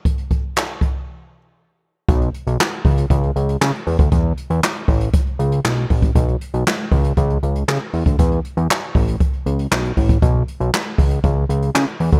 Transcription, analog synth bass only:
X:1
M:4/4
L:1/16
Q:1/4=118
K:Amix
V:1 name="Analog synth bass" clef=bass
z16 | B,,,2 z B,,, z2 C,,2 C,,2 C,,2 C, z E,, D,, | E,,2 z E,, z2 A,,,2 z2 C,,2 B,,,2 A,,,2 | B,,,2 z B,,, z2 C,,2 C,,2 C,,2 C, z E,, D,, |
E,,2 z E,, z2 A,,,2 z2 C,,2 B,,,2 A,,,2 | B,,,2 z B,,, z2 C,,2 C,,2 C,,2 C, z E,, D,, |]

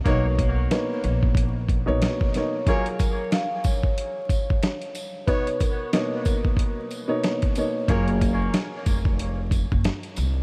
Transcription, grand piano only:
X:1
M:4/4
L:1/16
Q:"Swing 16ths" 1/4=92
K:F#
V:1 name="Grand piano"
[B,,A,Dc]4 [A,B,Dc]6 z [B,,A,Dc]3 [B,,A,Dc]2 | [F,EGA]12- [F,EGA]3 z | [B,,B,Dc]4 [B,,A,Dc]6 z [B,,A,Dc]3 [B,,A,Dc]2 | [F,EGA]12- [F,EGA]3 z |]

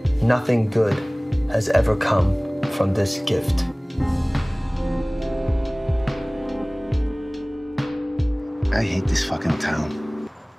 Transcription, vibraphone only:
X:1
M:4/4
L:1/16
Q:"Swing 16ths" 1/4=70
K:Dmix
V:1 name="Vibraphone"
[DA]4 [DB]4 [DB]2 [Fd]2 [DB]3 z | z6 [Ec]2 [Ge]2 [Ge]2 [DB]3 z | [DA]4 [DB]4 [B,G]4 [A,F]3 z |]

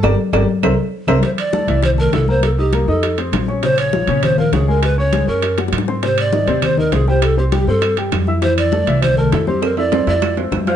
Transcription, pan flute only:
X:1
M:4/4
L:1/8
Q:1/4=200
K:F
V:1 name="Pan flute"
z8 | c d3 c B A c | A G2 A2 z3 | c _d3 c B _A B |
=B _d2 _B2 z3 | c d3 c B _A c | A G G A2 z3 | c d3 c B A G |
B d2 d2 z2 c |]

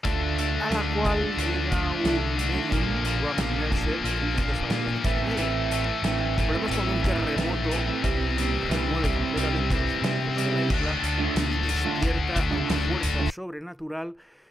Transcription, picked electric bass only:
X:1
M:4/4
L:1/8
Q:1/4=90
K:Dm
V:1 name="Picked electric bass" clef=bass
D,,2 D,,2 D,,2 C,,2 | B,,,2 B,,,2 B,,,2 B,, A,,, | A,,,2 A,,,2 A,,,2 B,,,2 | C,,2 C,,2 C,,2 C,2 |
D,, D,, D,,2 D,, D,, D,, D,, |]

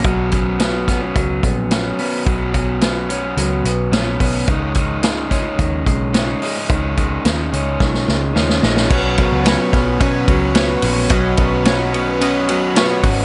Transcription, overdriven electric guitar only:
X:1
M:4/4
L:1/8
Q:1/4=108
K:Blyd
V:1 name="Overdriven electric guitar"
[B,,F,B,C] [F,B,C] [B,,F,B,C] [F,B,C]3 [B,,F,B,C] [F,B,C] | [B,,F,B,C] [F,B,C] [B,,F,B,C] [F,B,C]3 [B,,F,B,C] [F,B,C] | [C,G,CD] [G,CD] [C,G,CD] [G,CD]3 [C,G,CD] [G,CD] | [C,G,CD] [G,CD] [C,G,CD] [G,CD]3 [C,G,CD] [G,CD] |
[B,,F,B,C] [F,B,C] [B,,F,B,C] [F,B,C] [B,,F,B,C] [F,B,C] [B,,F,B,C]2 | [B,,F,B,C] [F,B,C] [B,,F,B,C] [F,B,C] [B,,F,B,C] [F,B,C] [B,,F,B,C]2 |]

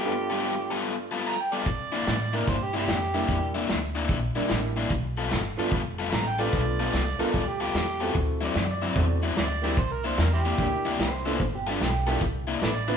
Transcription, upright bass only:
X:1
M:4/4
L:1/8
Q:"Swing" 1/4=148
K:Gmix
V:1 name="Upright bass" clef=bass
z8 | C,2 A,,2 G,,2 F,,2 | E,,2 D,,2 _B,,, z A,,,2 | B,,,2 G,,, z F,,,2 A,,,2 |
B,,,2 C,, z D,,2 E,,2 | D,,2 ^F,,2 E,,2 D,,2 | C,,2 E,,2 D,,2 C,,2 | G,,,2 B,,,2 C,,2 A,,,2 |]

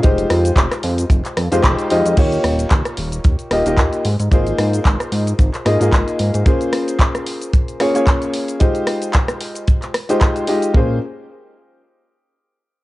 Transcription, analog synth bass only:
X:1
M:4/4
L:1/16
Q:"Swing 16ths" 1/4=112
K:Fm
V:1 name="Analog synth bass" clef=bass
F,,,2 F,,2 F,,, z F,,2 F,,, z F,, F,, F,,, z F,, F,, | E,,2 E,,,2 E,, z E,,,2 E,, z E,,, E,,, E,, z A,, A,, | A,,,2 A,,2 A,,, z A,,2 A,,, z A,, A,, A,,, z A,, A,, | z16 |
z16 | B,,,2 z12 z2 |]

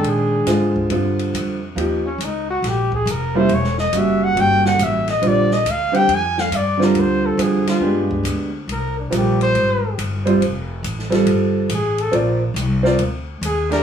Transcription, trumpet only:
X:1
M:4/4
L:1/8
Q:"Swing" 1/4=139
K:Bbmix
V:1 name="Trumpet"
A4 z4 | z _D E _G =G A B c | ^c e =e _g =g _g e _e | d e f g a f d B |
c =A _A F2 z3 | B D G c3 z2 | z6 A =A | z6 A B |]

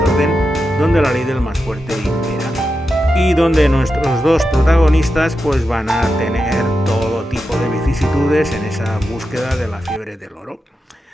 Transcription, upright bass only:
X:1
M:4/4
L:1/8
Q:"Swing" 1/4=121
K:Fm
V:1 name="Upright bass" clef=bass
F,,2 G,,2 =A,, z C,2 | [K:Bb] B,,2 E,,2 D,,2 C,,2 | B,,,2 C,,2 B,,,2 D,,2 | F,,2 G,,2 A,, z B,,2 |
F,,2 G,,2 A,,2 F,,2 |]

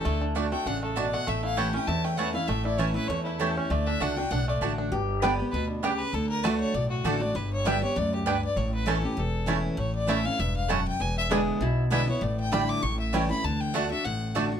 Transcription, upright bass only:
X:1
M:4/4
L:1/8
Q:"Swing" 1/4=197
K:D
V:1 name="Upright bass" clef=bass
D,,4 A,,,4 | A,,,4 E,,4 | A,,,4 E,,4 | D,,2 C,,2 B,,,2 A,,,2 |
G,,,4 D,,4 | D,,4 B,,,2 A,,,2 | G,,,4 D,,4 | A,,,4 E,,,4 |
A,,,4 E,,,4 | E,,,4 B,,,4 | A,,,4 A,,,4 | D,,4 A,,,4 |]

